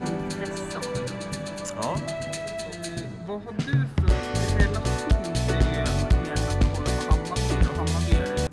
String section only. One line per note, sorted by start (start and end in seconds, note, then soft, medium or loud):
0.00 3.05 G3 medium
0.00 3.05 E4 medium
0.00 1.80 D5 medium
1.82 3.07 E5 medium
4.09 7.83 B3 medium
4.09 6.09 A4 medium
4.09 8.47 D5 medium
6.10 7.85 B4 medium
7.86 8.47 G3 medium
7.86 8.47 E4 medium